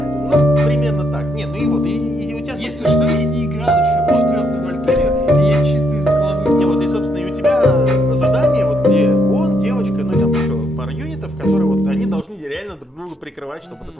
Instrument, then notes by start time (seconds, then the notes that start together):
felt piano
Already playing: C2 C4 D4 D#5 F5
0.32 D2 D5
1.59 A#3 D4
2.85 D#2 D#5
3.68 F5
4.08 A#3 C4 D#5
4.88 C5
5.28 D2 D5
6.06 D#5
6.46 A#3 D4 A#4
7.44 D5
7.63 C2 C5
8.23 D#5
8.43 D5
8.85 G3 D4 C5
10.12 D#2 A#4
11.43 G3 D#4 A#4